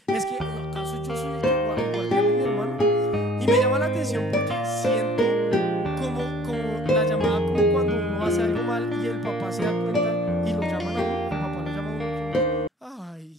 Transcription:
0.08 1.40 G4 medium
0.40 1.77 D#2 medium
0.40 0.75 G4 soft
0.76 1.74 G4 soft
1.10 1.74 A#3 soft
1.43 1.77 D#3 soft
1.43 1.78 C5 medium
1.77 2.45 A#2 soft
1.77 1.94 D#4 soft
1.77 2.11 A#4 medium
1.94 3.13 F4 soft
2.11 3.09 D4 soft
2.11 2.79 G#4 medium
2.45 2.79 C3 soft
2.79 3.13 A#2 soft
2.79 3.47 G#4 medium
3.13 4.45 G#2 medium
3.13 3.46 D#4 soft
3.48 4.46 D#4 soft
3.48 4.11 C5 medium
3.82 4.46 C4 soft
4.11 4.33 A#4 medium
4.15 4.49 D#3 soft
4.33 4.84 D5 medium
4.50 5.85 A#2 medium
4.50 5.81 F4 soft
4.84 5.81 D4 soft
4.84 5.18 C5 medium
5.18 5.85 G#3 soft
5.18 5.53 A#4 medium
5.51 5.81 F3 soft
5.51 6.91 G4 medium
5.85 7.20 D#2 medium
5.85 6.18 D4 soft
6.19 7.17 D4 soft
6.53 7.17 A#3 soft
6.86 8.21 D#3 soft
6.86 7.23 C5 medium
7.20 8.52 F2 medium
7.20 8.53 G#4 soft
7.20 7.57 A#4 medium
7.55 8.53 D#4 soft
7.55 8.25 G#4 medium
7.88 8.56 G#3 soft
8.21 8.52 F3 soft
8.26 9.23 F4 medium
8.55 10.27 A#2 medium
8.55 8.91 D4 soft
8.92 9.94 D4 soft
9.25 10.96 A#3 soft
9.59 11.27 F3 soft
9.59 9.95 A#4 medium
9.94 11.27 D4 soft
9.94 11.01 D5 medium
10.28 11.27 F2 soft
10.62 10.80 D#4 soft
10.80 11.31 F4 soft
10.97 11.27 A#3 soft
10.97 12.39 G4 medium
11.31 12.68 D#2 medium
11.31 11.65 D4 soft
11.66 12.65 D4 soft
12.00 12.64 A#3 soft
12.33 12.68 D#3 soft
12.33 12.66 C5 medium

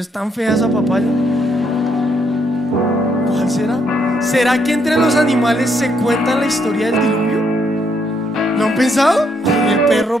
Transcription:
0.48 2.69 G2 medium
0.48 1.06 G2 medium
0.48 1.04 D3 medium
0.48 1.06 F#3 medium
0.48 2.70 A3 medium
0.48 2.70 B3 soft
0.48 1.07 B3 medium
0.48 2.71 D4 medium
0.52 1.07 D4 medium
0.52 2.72 F#4 medium
1.06 1.62 D3 medium
1.06 1.63 F#3 soft
1.06 1.65 B3 soft
1.06 1.63 D4 medium
1.61 2.72 G2 medium
1.61 2.74 D3 medium
1.61 2.76 F#3 medium
1.61 2.77 B3 medium
1.66 2.76 D4 medium
2.71 4.93 G2 medium
2.71 3.85 G2 medium
2.71 3.86 D3 medium
2.71 4.94 A3 medium
2.71 4.95 B3 medium
2.71 4.95 D4 medium
2.76 3.87 F#3 medium
2.76 3.87 B3 medium
2.76 3.87 D4 medium
2.76 4.96 F#4 medium
3.86 4.14 G2 medium
3.86 4.15 D3 medium
3.86 4.15 F#3 medium
3.86 4.15 B3 medium
3.86 4.13 D4 medium
4.14 4.98 F#3 soft
4.14 5.00 B3 soft
4.14 4.99 D4 medium
4.95 6.89 B2 medium
4.95 6.09 B2 medium
4.95 6.09 F#3 medium
4.95 6.90 A#3 medium
4.95 6.90 C#4 medium
4.95 6.91 D#4 medium
5.00 6.10 A#3 medium
5.00 6.11 D#4 medium
5.00 6.92 F#4 medium
6.10 6.38 B2 medium
6.10 6.39 F#3 medium
6.10 6.39 A#3 medium
6.10 6.37 D#4 medium
6.38 6.95 F#3 soft
6.38 6.94 A#3 soft
6.38 6.93 D#4 medium
6.92 9.14 A3 medium
6.92 8.35 A3 medium
6.92 9.15 C#4 medium
6.92 8.35 C#4 medium
6.92 8.34 E4 medium
6.92 9.16 E4 medium
6.96 8.33 A2 medium
6.96 8.34 E3 medium
6.96 9.17 A4 medium
8.34 8.63 A2 medium
8.34 8.63 E3 medium
8.34 8.64 A3 medium
8.34 8.63 C#4 medium
8.34 8.61 E4 medium
8.63 9.48 A3 soft
8.63 9.48 C#4 soft
8.63 9.47 E4 medium
9.44 10.03 G2 medium
9.44 9.75 G2 medium
9.44 9.76 D3 medium
9.44 10.03 B3 medium
9.44 10.03 D4 medium
9.44 10.03 F#5 medium
9.48 9.76 F#3 medium
9.48 9.76 B3 medium
9.48 9.74 D4 loud
9.48 10.03 A4 medium
9.76 10.03 F#3 soft
9.76 10.03 B3 soft
9.76 10.03 D4 soft
9.76 9.93 D5 loud
9.91 10.03 B4 loud

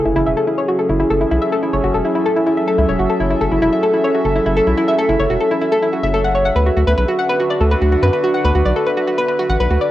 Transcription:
0.00 6.56 F#3 medium
0.00 6.56 C#4 medium
0.00 7.14 G#4 medium
0.00 0.53 B4 medium
0.05 0.13 F#1 medium
0.05 0.11 E4 medium
0.16 0.23 F#1 loud
0.16 0.21 E4 loud
0.24 0.34 E1 medium
0.24 7.83 A4 medium
0.24 9.91 E5 medium
0.24 0.32 E5 medium
0.37 0.45 A4 loud
0.47 0.53 E4 medium
0.58 0.61 C#5 medium
0.68 0.74 F#4 medium
0.79 0.82 A4 medium
0.89 1.04 F#1 loud
0.89 0.95 E4 medium
1.00 1.05 E4 medium
1.10 1.25 F#1 medium
1.10 1.16 A4 loud
1.21 1.26 E4 medium
1.31 1.39 B1 loud
1.31 1.37 E4 loud
1.42 1.47 E5 medium
1.52 1.60 A4 loud
1.63 1.68 E4 medium
1.73 1.81 F#1 medium
1.73 1.76 C#5 medium
1.84 1.91 F#1 loud
1.84 1.89 F#4 medium
1.94 2.02 E1 medium
1.94 1.97 A4 medium
2.05 2.10 E4 medium
2.15 2.20 E4 medium
2.26 2.31 A4 loud
2.36 2.41 E4 medium
2.46 2.52 E4 loud
2.57 2.62 E5 medium
2.68 2.76 A4 loud
2.78 2.85 C#2 loud
2.78 2.83 E4 medium
2.89 2.96 E1 medium
2.89 2.92 C#5 medium
2.99 3.06 F#1 loud
2.99 3.04 F#4 medium
3.09 3.13 A4 medium
3.20 3.35 F#1 loud
3.20 3.25 E4 medium
3.30 3.36 E4 medium
3.41 3.48 F#1 medium
3.41 3.46 A4 loud
3.51 3.59 F#1 loud
3.51 3.57 E4 medium
3.62 3.69 E1 medium
3.62 3.67 E4 loud
3.72 3.78 E5 medium
3.83 3.91 A4 loud
3.93 3.99 E4 medium
4.04 4.07 C#5 medium
4.14 4.20 F#4 medium
4.25 4.40 F#1 loud
4.25 4.28 A4 medium
4.35 4.41 E4 medium
4.46 4.61 F#1 medium
4.46 4.51 E4 medium
4.56 4.62 A4 loud
4.67 4.74 B1 loud
4.67 4.72 E4 medium
4.77 4.83 E4 loud
4.88 4.93 E5 medium
4.98 5.06 A4 loud
5.09 5.16 F#1 medium
5.09 5.14 E4 medium
5.19 5.27 F#1 loud
5.19 5.23 C#5 medium
5.30 5.37 E1 medium
5.30 5.35 F#4 medium
5.40 5.44 A4 medium
5.51 5.56 E4 medium
5.61 5.67 E4 medium
5.72 5.77 A4 loud
5.82 5.88 E4 medium
5.93 5.98 F#4 medium
6.03 6.51 F#1 medium
6.03 6.09 E5 medium
6.14 6.22 A4 loud
6.24 6.30 F#5 medium
6.35 6.43 C#5 medium
6.45 6.53 F#5 medium
6.56 6.70 D2 medium
6.56 9.91 D3 medium
6.56 6.59 B4 medium
6.66 6.72 F#4 medium
6.66 9.91 B4 medium
6.71 9.91 D4 medium
6.71 9.91 F#4 medium
6.77 6.84 D2 medium
6.77 6.82 F#4 medium
6.87 6.94 D2 loud
6.87 6.93 B4 loud
6.98 7.05 B1 medium
6.98 7.03 B4 medium
7.08 7.13 F#4 loud
7.19 7.24 F#5 medium
7.29 7.37 B4 loud
7.40 7.45 F#4 medium
7.50 7.53 D5 medium
7.61 7.75 D2 loud
7.61 7.66 A4 medium
7.71 7.74 B4 medium
7.82 7.96 D2 medium
7.82 7.87 F#4 medium
7.92 7.97 F#4 medium
8.03 8.10 F#2 loud
8.03 8.08 B4 loud
8.13 8.18 B4 medium
8.24 8.29 F#4 loud
8.34 8.39 F#5 medium
8.44 8.52 D2 medium
8.44 8.52 B4 loud
8.55 8.62 D2 loud
8.55 8.60 F#4 medium
8.65 8.73 B1 medium
8.65 8.69 D5 medium
8.76 8.81 A4 medium
8.86 8.90 B4 medium
8.97 9.02 F#4 medium
9.07 9.13 F#4 medium
9.18 9.23 B4 loud
9.28 9.34 B4 medium
9.39 9.44 F#4 loud
9.49 9.57 A1 loud
9.49 9.55 F#5 medium
9.60 9.67 B1 medium
9.60 9.68 B4 loud
9.70 9.78 D2 loud
9.70 9.76 F#4 medium
9.81 9.84 D5 medium

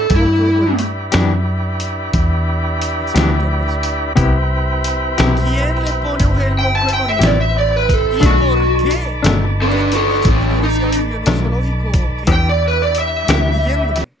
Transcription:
0.00 0.12 A4 medium
0.09 1.09 G2 medium
0.09 4.13 D4 medium
0.09 4.13 E4 medium
0.09 4.12 G4 medium
0.09 4.13 B4 medium
0.09 kick loud
0.09 closed hi-hat medium
0.16 0.79 E4 medium
0.79 closed hi-hat medium
1.12 2.12 F#2 loud
1.12 1.34 E3 medium
1.12 1.33 B3 medium
1.12 1.33 D4 medium
1.12 1.33 G4 medium
1.12 snare loud
1.12 closed hi-hat medium
1.80 closed hi-hat medium
2.13 3.12 E2 medium
2.13 kick medium
2.13 closed hi-hat medium
2.82 closed hi-hat medium
3.14 4.14 D2 medium
3.14 3.36 E3 medium
3.14 3.36 B3 medium
3.14 3.36 D4 medium
3.14 3.36 G4 medium
3.14 snare loud
3.14 closed hi-hat medium
3.83 closed hi-hat medium
4.16 5.16 C2 medium
4.16 4.37 C3 medium
4.16 4.37 B3 medium
4.16 8.18 C4 medium
4.16 4.37 E4 medium
4.16 8.19 E4 medium
4.16 8.18 G4 medium
4.16 4.37 G4 medium
4.16 8.19 B4 medium
4.16 kick loud
4.16 closed hi-hat medium
4.84 closed hi-hat medium
5.18 6.18 B1 medium
5.18 5.40 C3 medium
5.18 5.39 B3 medium
5.18 5.39 E4 medium
5.18 5.39 G4 medium
5.18 snare loud
5.18 closed hi-hat medium
5.87 closed hi-hat medium
6.20 7.19 G1 medium
6.20 kick medium
6.20 closed hi-hat medium
6.59 6.75 G5 medium
6.75 6.89 A5 medium
6.89 closed hi-hat medium
6.93 7.07 G5 medium
7.08 7.25 E5 medium
7.19 8.19 A1 medium
7.19 7.42 C3 medium
7.19 7.42 B3 medium
7.19 7.41 E4 medium
7.19 7.41 G4 medium
7.19 closed hi-hat medium
7.23 7.40 D5 medium
7.23 snare loud
7.41 7.56 E5 medium
7.58 7.73 D5 medium
7.76 7.93 B4 medium
7.89 kick medium
7.89 closed hi-hat medium
7.93 8.24 A4 medium
8.20 9.21 B1 medium
8.20 8.42 B2 medium
8.20 8.42 D#3 medium
8.20 12.23 D#3 medium
8.20 8.42 A3 medium
8.20 8.43 D4 medium
8.20 12.24 A4 medium
8.20 12.24 B4 medium
8.20 12.24 D5 medium
8.20 kick loud
8.20 closed hi-hat medium
8.26 8.90 F#4 medium
8.91 closed hi-hat medium
9.23 10.22 G1 medium
9.23 9.45 B2 medium
9.23 9.44 D#3 medium
9.23 9.44 A3 medium
9.23 9.44 D4 medium
9.23 snare medium
9.23 closed hi-hat medium
9.62 9.94 D4 medium
9.62 9.93 B4 medium
9.92 10.25 F#4 medium
9.92 closed hi-hat medium
9.96 10.27 A4 medium
10.25 11.23 A1 medium
10.25 10.58 B3 medium
10.25 10.60 D#4 medium
10.25 kick medium
10.25 closed hi-hat medium
10.64 10.94 D#4 loud
10.92 closed hi-hat medium
11.26 12.25 B1 loud
11.26 11.47 B2 medium
11.26 11.47 D#3 medium
11.26 11.47 A3 medium
11.26 11.47 D4 medium
11.26 snare loud
11.26 closed hi-hat medium
11.94 kick medium
11.94 closed hi-hat medium
12.27 13.26 E2 medium
12.27 12.48 E3 medium
12.27 12.48 B3 medium
12.27 14.04 D4 medium
12.27 12.48 D4 medium
12.27 14.04 E4 medium
12.27 14.04 G4 medium
12.27 12.49 G4 medium
12.27 14.04 B4 medium
12.27 kick loud
12.27 closed hi-hat medium
12.33 12.46 G5 loud
12.49 12.63 D5 medium
12.68 12.81 B4 medium
12.82 12.96 D5 medium
12.95 closed hi-hat medium
12.99 14.04 E5 medium
13.28 14.04 D2 medium
13.28 13.50 E3 soft
13.28 13.50 B3 medium
13.28 13.49 D4 medium
13.28 13.49 G4 medium
13.28 snare loud
13.28 closed hi-hat medium
13.96 snare soft
13.96 closed hi-hat medium

